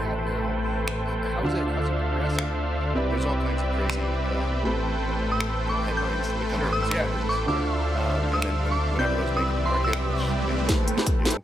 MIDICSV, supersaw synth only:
0, 0, Header, 1, 2, 480
1, 0, Start_track
1, 0, Key_signature, 0, "minor"
1, 0, Tempo, 377358
1, 155, Time_signature, 4, 2, 24, 8
1, 14464, End_track
2, 0, Start_track
2, 0, Title_t, "Supersaw synth"
2, 0, Program_c, 0, 81
2, 0, Note_on_c, 0, 57, 74
2, 0, Note_on_c, 0, 69, 67
2, 0, Note_on_c, 0, 71, 66
2, 0, Note_on_c, 0, 72, 67
2, 0, Note_on_c, 0, 79, 83
2, 1808, Note_off_c, 0, 57, 0
2, 1808, Note_off_c, 0, 69, 0
2, 1808, Note_off_c, 0, 71, 0
2, 1808, Note_off_c, 0, 79, 0
2, 1809, Note_off_c, 0, 72, 0
2, 1836, Note_on_c, 0, 62, 80
2, 1836, Note_on_c, 0, 69, 69
2, 1836, Note_on_c, 0, 72, 71
2, 1836, Note_on_c, 0, 76, 70
2, 1836, Note_on_c, 0, 77, 88
2, 3728, Note_off_c, 0, 62, 0
2, 3728, Note_off_c, 0, 69, 0
2, 3728, Note_off_c, 0, 72, 0
2, 3728, Note_off_c, 0, 76, 0
2, 3728, Note_off_c, 0, 77, 0
2, 3755, Note_on_c, 0, 60, 78
2, 3755, Note_on_c, 0, 67, 70
2, 3755, Note_on_c, 0, 71, 68
2, 3755, Note_on_c, 0, 74, 71
2, 3755, Note_on_c, 0, 76, 84
2, 5888, Note_off_c, 0, 60, 0
2, 5888, Note_off_c, 0, 67, 0
2, 5888, Note_off_c, 0, 71, 0
2, 5888, Note_off_c, 0, 74, 0
2, 5888, Note_off_c, 0, 76, 0
2, 5915, Note_on_c, 0, 57, 78
2, 5915, Note_on_c, 0, 69, 69
2, 5915, Note_on_c, 0, 71, 69
2, 5915, Note_on_c, 0, 72, 66
2, 5915, Note_on_c, 0, 79, 81
2, 9488, Note_off_c, 0, 57, 0
2, 9488, Note_off_c, 0, 69, 0
2, 9488, Note_off_c, 0, 71, 0
2, 9488, Note_off_c, 0, 72, 0
2, 9488, Note_off_c, 0, 79, 0
2, 9514, Note_on_c, 0, 76, 72
2, 9515, Note_on_c, 0, 62, 75
2, 9515, Note_on_c, 0, 69, 72
2, 9515, Note_on_c, 0, 72, 71
2, 9515, Note_on_c, 0, 77, 87
2, 11408, Note_off_c, 0, 62, 0
2, 11408, Note_off_c, 0, 69, 0
2, 11408, Note_off_c, 0, 72, 0
2, 11408, Note_off_c, 0, 76, 0
2, 11408, Note_off_c, 0, 77, 0
2, 11435, Note_on_c, 0, 60, 78
2, 11435, Note_on_c, 0, 67, 70
2, 11435, Note_on_c, 0, 71, 70
2, 11435, Note_on_c, 0, 74, 72
2, 11435, Note_on_c, 0, 76, 84
2, 13568, Note_off_c, 0, 60, 0
2, 13568, Note_off_c, 0, 67, 0
2, 13568, Note_off_c, 0, 71, 0
2, 13568, Note_off_c, 0, 74, 0
2, 13568, Note_off_c, 0, 76, 0
2, 13595, Note_on_c, 0, 57, 72
2, 13595, Note_on_c, 0, 69, 68
2, 13595, Note_on_c, 0, 71, 67
2, 13595, Note_on_c, 0, 72, 70
2, 13595, Note_on_c, 0, 79, 79
2, 14464, Note_off_c, 0, 57, 0
2, 14464, Note_off_c, 0, 69, 0
2, 14464, Note_off_c, 0, 71, 0
2, 14464, Note_off_c, 0, 72, 0
2, 14464, Note_off_c, 0, 79, 0
2, 14464, End_track
0, 0, End_of_file